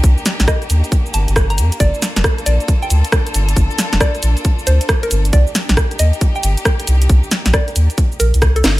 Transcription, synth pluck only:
X:1
M:4/4
L:1/16
Q:"Swing 16ths" 1/4=136
K:Cdor
V:1 name="Synth pluck"
z4 e z4 z a z2 b z2 | d z4 z d z2 g z6 | z4 d z4 z c z2 B z2 | d z4 z e z2 g z6 |
z4 d z4 z B z2 A z2 |]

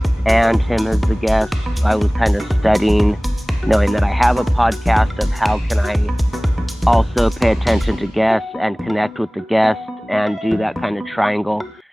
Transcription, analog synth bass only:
X:1
M:4/4
L:1/16
Q:"Swing 16ths" 1/4=122
K:Bm
V:1 name="Analog synth bass" clef=bass
z B,,, B,,, z2 B,,, z B,,, z2 F,,, z2 A,,, C,, z | z B,,, B,,, z2 B,,, z B,,, z2 F,,, z2 A,,, C,, z | z B,,, B,,, z2 B,,, z B,,, z2 F,,, z2 A,,, C,, z | z B,,, B,,, z2 B,,, z B,,, z2 F,,, z2 B,,, D,, F,,, |
z B,,, B,,, z2 B,,, z B,,, z2 F,,, z2 A,,, C,, z | z B,,, B,,, z2 B,,, z B,,, z2 F,,, z2 A,,, C,, z |]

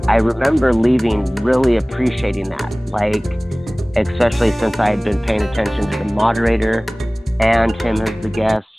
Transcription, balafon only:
X:1
M:4/4
L:1/16
Q:"Swing 16ths" 1/4=112
K:Bb
V:1 name="Balafon"
z16 | z16 | z [Fd] [Ec] z [Fd]2 z3 [DB] [=Ec] z [Ec] z [DB] [Fd] | z [Fd] [Ec] z [Fd]2 z3 [CA] [Ec] z [Fc] z [CA] [Fd] |]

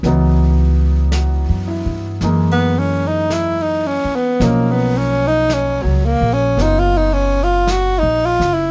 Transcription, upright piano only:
X:1
M:4/4
L:1/16
Q:"Swing" 1/4=55
K:Cblyd
V:1 name="Upright piano"
z4 G2 _F3 z6 z | z16 |]
V:2 name="Upright piano"
[_F,G,CE]8 [F,A,B,E]8 | [^E,^A,^C^D]8 [=B,D^E]8 |]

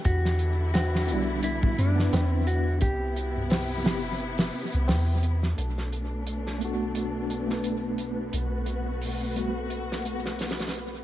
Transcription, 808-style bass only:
X:1
M:4/4
L:1/16
Q:"Swing 16ths" 1/4=87
K:Bphr
V:1 name="808-style bass" clef=bass
E,,6 B,,,4 F,,2 E,,4 | C,,6 G,,,4 z C,, E,,4 | B,,,16 | B,,,16 |]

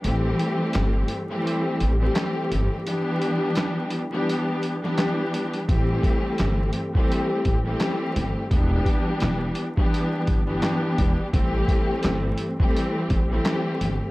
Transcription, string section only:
X:1
M:4/4
L:1/16
Q:"Swing 16ths" 1/4=85
K:Am
V:1 name="String section"
[E,G,A,CG]6 z [E,G,A,CG]4 [E,G,A,CG]4- [E,G,A,CG] | [E,G,B,DG]6 z [E,G,B,DG]4 [E,G,B,DG]4- [E,G,B,DG] | [E,G,A,CG]6 z [E,G,A,CG]4 [E,G,A,CG]4- [E,G,A,CG] | [E,G,B,DG]6 z [E,G,B,DG]4 [E,G,B,DG]4- [E,G,B,DG] |
[E,G,A,CG]6 z [E,G,A,CG]4 [E,G,A,CG]4- [E,G,A,CG] |]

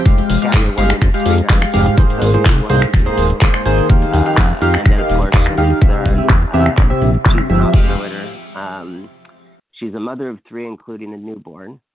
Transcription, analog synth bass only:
X:1
M:4/4
L:1/8
Q:1/4=125
K:Fm
V:1 name="Analog synth bass" clef=bass
F,,, F,,, G,,, G,,, F,, F,, F,,, F,,, | A,,, A,,, C,, C,, E,,, E,,, A,,, A,,, | E,, E,, F,, F,, E,,, E,,, E,, E,, | C,, C,, =E,, E,, B,,, B,,, G,,, G,,, |
F,,, z6 z |]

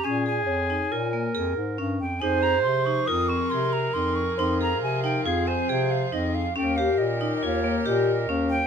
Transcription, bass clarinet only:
X:1
M:5/4
L:1/8
Q:1/4=138
K:Fm
V:1 name="Bass clarinet" clef=bass
B,,2 F,,2 B,,2 F,, A,, G,, F,, | F,,2 C,2 F,,2 C,2 F,,2 | F,,2 C,2 F,,2 C,2 F,,2 | E,,2 B,,2 E,,2 B,,2 E,,2 |]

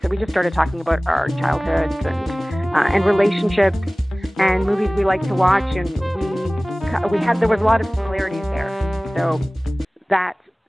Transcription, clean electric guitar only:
X:1
M:4/4
L:1/16
Q:1/4=122
K:C
V:1 name="Clean electric guitar" clef=bass
z G,2 E,2 C,2 E,2 C, D, E, C,2 D,2 | C,2 D, C, E, C, D, D,2 E, G,2 F,2 A,2 | z G,2 E,2 C,2 E,2 C, D, E, C,2 D,2 | C,2 D, C, E, C, D, D,2 E, z2 F,2 A,2 |
z G,2 E,2 C,2 E,2 C, D, E, C,2 D,2 |]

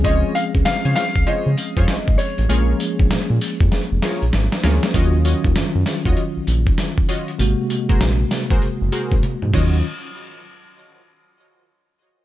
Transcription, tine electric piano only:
X:1
M:4/4
L:1/8
Q:"Swing 16ths" 1/4=98
K:Ebdor
V:1 name="Tine electric piano"
[F,A,CDA]6- [F,A,CDA] z | [F,A,B,DA]6- [F,A,B,DA] [F,A,B,DA] | [E,G,DF]8 | [C,A,B,G]6- [C,A,B,G] [E,G,DF] |
z8 |]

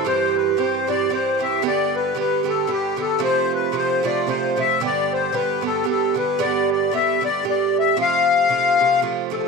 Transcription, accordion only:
X:1
M:3/4
L:1/16
Q:"Swing" 1/4=114
K:C
V:1 name="Accordion"
c2 B2 c2 d2 c2 e2 | d2 B2 B2 A2 G2 A2 | c2 B2 c2 d2 c2 e2 | d2 c2 B2 A2 A2 B2 |
d2 d2 e2 d2 d2 e2 | f8 z2 A/2 A/2 A |]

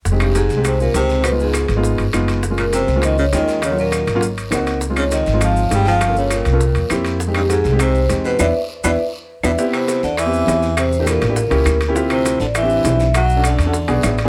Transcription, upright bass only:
X:1
M:4/4
L:1/8
Q:1/4=202
K:Fm
V:1 name="Upright bass" clef=bass
F,,,3 C,,3 D,,2- | D,,3 A,,,2 G,,, _G,,,2- | _G,,,3 D,,3 E,,2- | E,,3 A,,,3 D,,2- |
D,,3 A,,,3 G,,,2- | G,,,3 C,,2 =E,, F,,2- | F,,3 C,,3 =E,,2 | =E,, z2 E,, z3 E,, |
[K:C] z3 E,,3 E,,2- | E,,3 A,,,2 ^C,, D,,2- | D,,3 A,,,3 B,,,2- | B,,,3 E,,2 B,,, A,,,2 |]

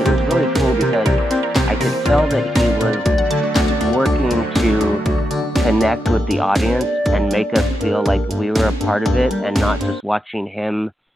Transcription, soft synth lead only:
X:1
M:4/4
L:1/8
Q:1/4=120
K:Gdor
V:1 name="Soft synth lead"
c2 B2 d2 c2 | d2 d d4 z | z8 | z2 c d3 d B- |
B z6 z |]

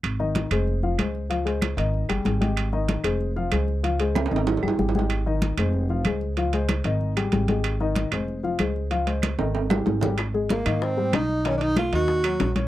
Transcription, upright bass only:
X:1
M:4/4
L:1/8
Q:1/4=189
K:Ab
V:1 name="Upright bass" clef=bass
A,,,3 F,,,3 D,,2- | D,,3 A,,,2 G,,, A,,,2- | A,,,3 F,,,3 D,,2- | D,,3 A,,,2 G,,, A,,,2- |
A,,,3 F,,,3 D,,2- | D,,3 A,,,3 A,,,2- | A,,,3 F,,,3 D,,2- | D,,3 A,,,3 A,,,2- |
A,,,3 A,,3 _C,,2- | _C,,3 ^D,,3 B,,,2 |]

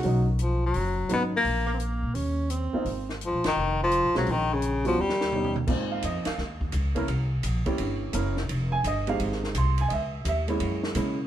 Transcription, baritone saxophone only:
X:1
M:4/4
L:1/8
Q:"Swing" 1/4=170
K:Ab
V:1 name="Baritone saxophone" clef=bass
z2 F, ^F,3 =B, ^A,- | ^A,2 z6 | z2 F, E,2 F,2 _G, | E, D,2 F, G,3 z |
z8 | z8 | z8 | z8 |]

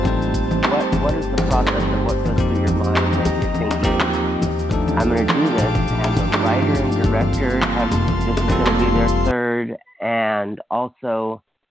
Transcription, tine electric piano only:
X:1
M:4/4
L:1/16
Q:"Swing 16ths" 1/4=103
K:Gm
V:1 name="Tine electric piano"
[G,A,CEc]8- [G,A,CEc]2 [G,A,CEA]6 | [F,B,CEG]8- [F,B,CEG]2 [F,B,CEG]4 z2 | [F,A,DEA]8- [F,A,DEA]2 z [F,A,DEG]4- [F,A,DEG] | [G,B,CFA]8- [G,B,CFA]2 [G,B,CFA]6 |]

